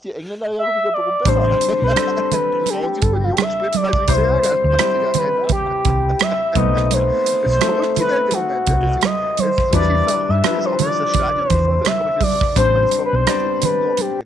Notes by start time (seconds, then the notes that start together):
0.58 E5
0.94 D5
1.25 A1 G3 C4 D4 C5, kick, closed hi-hat, muted conga
1.61 closed hi-hat, muted conga
1.82 B1 C5
1.95 G3 C4 D4 A4, cross-stick, closed hi-hat, high conga
2.32 B4, closed hi-hat, muted conga, low conga
2.66 G4, closed hi-hat, muted conga
3.02 G1 A4, kick, closed hi-hat
3.13 G4
3.24 F4
3.32 G4
3.37 cross-stick, closed hi-hat, high conga
3.41 E5
3.73 D5, closed hi-hat, high conga
3.93 kick
4.08 C2 G3 C4 E4 C5, kick, closed hi-hat, muted conga
4.13 C5
4.43 closed hi-hat, muted conga
4.64 D2 C5
4.78 G3 C4 E4 G4, cross-stick, closed hi-hat, high conga
5.14 B4, closed hi-hat, muted conga, low conga
5.49 G4, kick, closed hi-hat, muted conga, low conga
5.85 C2, kick, closed hi-hat, low conga
6.19 E5, cross-stick, closed hi-hat, high conga
6.55 B1 A3 B3 C4 D#4 D#5, kick, closed hi-hat, high conga
6.77 cross-stick
6.87 D#5
6.91 C5, closed hi-hat, muted conga
7.26 closed hi-hat
7.46 B1 C5
7.60 A3 C4 D#4 A4, cross-stick, closed hi-hat, high conga
7.82 cross-stick
7.96 B4, closed hi-hat, muted conga, low conga
8.31 F#4, closed hi-hat, muted conga
8.66 C2, kick, closed hi-hat
9.01 D#5, cross-stick, closed hi-hat, high conga
9.37 C5, closed hi-hat, high conga
9.58 kick, cross-stick
9.73 E2 F#3 D4 E4 B4 D5, kick, closed hi-hat, muted conga
9.79 G3
10.08 closed hi-hat, muted conga
10.29 G2 E5
10.44 F3 D4 E4 B4, cross-stick, closed hi-hat, high conga
10.50 G3
10.65 C5
10.79 D5, closed hi-hat, muted conga, low conga
11.14 kick, closed hi-hat, muted conga, low conga
11.50 E2 C5, kick, closed hi-hat, low conga
11.85 E5, cross-stick, closed hi-hat, high conga
12.21 D5, kick, open hi-hat, high conga
12.41 kick, cross-stick
12.56 A1 G3 C4 D4 C5, kick, closed hi-hat, muted conga
12.91 closed hi-hat, muted conga
13.05 B4
13.13 B1 C5
13.26 G3 B3 D4 D5, cross-stick, closed hi-hat, high conga
13.33 C4
13.62 B4, closed hi-hat, muted conga, low conga
13.97 G4, closed hi-hat, muted conga